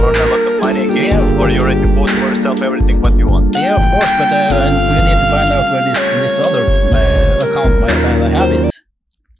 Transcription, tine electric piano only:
0.62 1.04 G3 medium
0.62 1.04 A#3 medium
0.62 1.04 D4 medium
0.62 1.04 F4 medium
0.62 1.05 A4 medium
1.10 2.75 G3 medium
1.10 2.75 A#3 medium
1.10 2.75 D4 medium
1.10 2.76 F4 medium
1.10 1.19 G#4 medium
1.19 2.79 A4 medium
4.49 6.14 G3 medium
4.49 6.14 C4 medium
4.49 6.14 C#4 medium
4.49 6.14 F4 medium
4.49 6.15 A4 medium
7.88 8.29 F#3 medium
7.88 8.30 C#4 medium
7.88 8.30 D#4 medium
7.88 8.30 F4 medium
7.88 8.31 A#4 medium
8.37 8.70 F#3 medium
8.37 8.70 C#4 medium
8.37 8.70 D#4 medium
8.37 8.70 F4 medium
8.37 8.70 A#4 medium

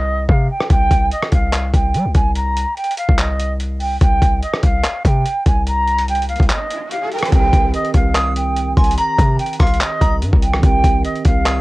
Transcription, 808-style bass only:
0.00 0.27 C2 loud
0.29 0.49 C3 loud
0.70 0.90 C2 loud
0.91 1.11 C2 loud
1.32 1.72 C2 loud
1.74 1.96 C2 loud
1.94 2.07 G3 loud
2.05 2.14 C2 loud
2.15 2.65 C2 loud
3.09 3.98 C2 loud
4.01 4.21 C2 loud
4.22 4.42 C2 loud
4.63 4.83 C2 loud
5.05 5.25 C3 loud
5.46 6.36 C2 loud
6.40 6.49 C2 loud
7.32 7.52 C2 loud
7.53 7.73 C2 loud
7.94 8.74 C2 loud
8.77 8.97 C2 loud
9.18 9.38 C3 loud
9.60 9.80 C2 loud
10.01 10.23 C2 loud
10.22 10.32 G2 loud
10.33 10.62 C2 loud
10.63 10.83 C2 loud
10.84 11.04 C2 loud
11.25 11.60 C2 loud

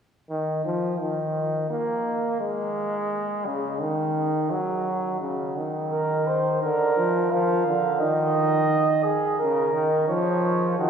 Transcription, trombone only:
0.30 0.62 D#3 medium
0.65 1.02 F3 medium
1.00 1.70 D#3 medium
1.70 2.39 A#3 medium
2.41 3.47 G#3 medium
3.46 3.82 C#3 medium
3.81 4.52 D#3 medium
4.51 5.20 F#3 medium
5.21 5.58 C#3 medium
5.57 6.62 D#3 medium
6.62 6.96 D3 medium
6.97 7.31 F3 medium
7.32 7.66 F3 medium
7.67 8.02 D3 medium
8.01 9.12 D#3 medium
9.40 9.72 C#3 medium
9.74 10.07 D#3 medium
10.08 10.77 F3 medium
10.78 10.89 D#3 medium

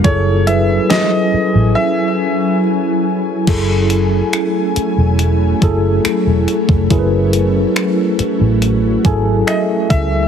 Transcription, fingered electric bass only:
0.05 0.78 F#1 loud
1.34 muted fingered electric bass stroke soft
1.55 1.73 A1 medium
3.48 4.21 F#1 loud
4.76 muted fingered electric bass stroke soft
4.98 5.52 E1 medium
5.62 5.98 F#1 medium
6.05 muted fingered electric bass stroke soft
6.27 6.45 E1 medium
6.69 6.87 F1 medium
6.91 7.64 F#1 loud
8.19 muted fingered electric bass stroke soft
8.41 8.95 A1 medium
9.05 9.41 G#1 medium
9.91 10.27 C#2 medium

